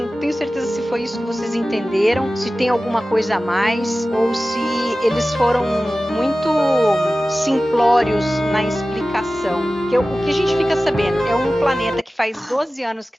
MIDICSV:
0, 0, Header, 1, 3, 480
1, 0, Start_track
1, 0, Key_signature, -3, "major"
1, 0, Tempo, 996678
1, 1022, Time_signature, 3, 2, 24, 8
1, 2936, Tempo, 958466
1, 3893, Key_signature, -3, "minor"
1, 3896, Tempo, 978793
1, 5861, End_track
2, 0, Start_track
2, 0, Title_t, "Viola"
2, 0, Program_c, 0, 41
2, 0, Note_on_c, 0, 68, 63
2, 62, Note_on_c, 0, 70, 71
2, 69, Note_off_c, 0, 68, 0
2, 664, Note_on_c, 0, 68, 67
2, 671, Note_off_c, 0, 70, 0
2, 783, Note_on_c, 0, 67, 62
2, 791, Note_off_c, 0, 68, 0
2, 904, Note_on_c, 0, 65, 60
2, 912, Note_off_c, 0, 67, 0
2, 1020, Note_off_c, 0, 65, 0
2, 1023, Note_on_c, 0, 67, 68
2, 1164, Note_on_c, 0, 68, 59
2, 1171, Note_off_c, 0, 67, 0
2, 1229, Note_on_c, 0, 70, 49
2, 1236, Note_off_c, 0, 68, 0
2, 1285, Note_on_c, 0, 72, 55
2, 1292, Note_off_c, 0, 70, 0
2, 1322, Note_on_c, 0, 74, 59
2, 1329, Note_off_c, 0, 72, 0
2, 1361, Note_on_c, 0, 75, 56
2, 1368, Note_off_c, 0, 74, 0
2, 1399, Note_on_c, 0, 74, 56
2, 1406, Note_off_c, 0, 75, 0
2, 1447, Note_on_c, 0, 72, 53
2, 1455, Note_off_c, 0, 74, 0
2, 1495, Note_on_c, 0, 70, 74
2, 1502, Note_off_c, 0, 72, 0
2, 1987, Note_on_c, 0, 72, 86
2, 1994, Note_off_c, 0, 70, 0
2, 2460, Note_on_c, 0, 74, 83
2, 2467, Note_off_c, 0, 72, 0
2, 2575, Note_on_c, 0, 72, 75
2, 2583, Note_off_c, 0, 74, 0
2, 2693, Note_on_c, 0, 75, 87
2, 2700, Note_off_c, 0, 72, 0
2, 2814, Note_off_c, 0, 75, 0
2, 2820, Note_on_c, 0, 74, 77
2, 2934, Note_on_c, 0, 75, 95
2, 2941, Note_off_c, 0, 74, 0
2, 3652, Note_off_c, 0, 75, 0
2, 3658, Note_on_c, 0, 70, 80
2, 3776, Note_on_c, 0, 67, 79
2, 3784, Note_off_c, 0, 70, 0
2, 3897, Note_on_c, 0, 63, 89
2, 3904, Note_off_c, 0, 67, 0
2, 4256, Note_on_c, 0, 67, 80
2, 4264, Note_off_c, 0, 63, 0
2, 4379, Note_on_c, 0, 65, 90
2, 4386, Note_off_c, 0, 67, 0
2, 4864, Note_on_c, 0, 67, 95
2, 4871, Note_off_c, 0, 65, 0
2, 5338, Note_off_c, 0, 67, 0
2, 5341, Note_on_c, 0, 68, 84
2, 5456, Note_on_c, 0, 72, 83
2, 5464, Note_off_c, 0, 68, 0
2, 5579, Note_on_c, 0, 70, 89
2, 5586, Note_off_c, 0, 72, 0
2, 5701, Note_on_c, 0, 72, 87
2, 5708, Note_off_c, 0, 70, 0
2, 5818, Note_on_c, 0, 70, 90
2, 5825, Note_off_c, 0, 72, 0
2, 5861, Note_off_c, 0, 70, 0
2, 5861, End_track
3, 0, Start_track
3, 0, Title_t, "Grand piano"
3, 0, Program_c, 1, 0
3, 0, Control_c, 1, 64, 127
3, 0, Note_on_c, 1, 41, 39
3, 0, Note_on_c, 1, 56, 33
3, 57, Note_on_c, 1, 62, 35
3, 206, Note_off_c, 1, 56, 0
3, 298, Note_on_c, 1, 56, 35
3, 449, Note_off_c, 1, 62, 0
3, 545, Note_on_c, 1, 58, 36
3, 688, Note_off_c, 1, 56, 0
3, 781, Note_on_c, 1, 62, 40
3, 927, Note_off_c, 1, 58, 0
3, 1003, Note_off_c, 1, 41, 0
3, 1020, Note_off_c, 1, 62, 0
3, 1021, Note_on_c, 1, 43, 47
3, 1029, Control_c, 1, 64, 0
3, 1107, Control_c, 1, 64, 127
3, 1260, Note_on_c, 1, 55, 39
3, 1498, Note_on_c, 1, 63, 40
3, 1647, Note_off_c, 1, 55, 0
3, 1743, Note_on_c, 1, 58, 40
3, 1888, Note_off_c, 1, 63, 0
3, 1986, Note_on_c, 1, 67, 45
3, 2127, Note_off_c, 1, 58, 0
3, 2220, Note_on_c, 1, 63, 41
3, 2363, Note_off_c, 1, 67, 0
3, 2439, Note_off_c, 1, 43, 0
3, 2457, Note_off_c, 1, 63, 0
3, 2460, Note_on_c, 1, 39, 53
3, 2466, Control_c, 1, 64, 0
3, 2535, Control_c, 1, 64, 127
3, 2697, Note_on_c, 1, 55, 42
3, 2934, Note_on_c, 1, 63, 47
3, 3079, Note_off_c, 1, 55, 0
3, 3176, Note_on_c, 1, 70, 50
3, 3319, Note_off_c, 1, 63, 0
3, 3416, Note_on_c, 1, 67, 50
3, 3558, Note_off_c, 1, 70, 0
3, 3654, Note_on_c, 1, 63, 47
3, 3797, Note_off_c, 1, 67, 0
3, 3874, Note_off_c, 1, 39, 0
3, 3895, Note_off_c, 1, 63, 0
3, 3896, Note_on_c, 1, 36, 58
3, 3903, Control_c, 1, 64, 0
3, 3973, Control_c, 1, 64, 127
3, 4138, Note_on_c, 1, 55, 48
3, 4380, Note_on_c, 1, 63, 50
3, 4525, Note_off_c, 1, 55, 0
3, 4625, Note_on_c, 1, 55, 47
3, 4769, Note_off_c, 1, 63, 0
3, 4846, Note_off_c, 1, 36, 0
3, 4866, Note_off_c, 1, 55, 0
3, 4866, Note_on_c, 1, 34, 62
3, 4873, Control_c, 1, 64, 0
3, 4940, Control_c, 1, 64, 127
3, 5101, Note_on_c, 1, 60, 42
3, 5104, Note_on_c, 1, 64, 49
3, 5318, Note_off_c, 1, 60, 0
3, 5319, Note_off_c, 1, 64, 0
3, 5324, Note_off_c, 1, 34, 0
3, 5333, Note_on_c, 1, 32, 59
3, 5345, Control_c, 1, 64, 0
3, 5426, Control_c, 1, 64, 127
3, 5572, Note_on_c, 1, 53, 45
3, 5811, Note_on_c, 1, 65, 51
3, 5861, Note_off_c, 1, 32, 0
3, 5861, Note_off_c, 1, 53, 0
3, 5861, Note_off_c, 1, 65, 0
3, 5861, End_track
0, 0, End_of_file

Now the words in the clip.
Não tenho certeza se foi isso que vocês entenderam, se tem alguma coisa a mais, ou se eles foram muito simplórios na explicação. Porque o que a gente fica sabendo é um planeta que faz 12 anos que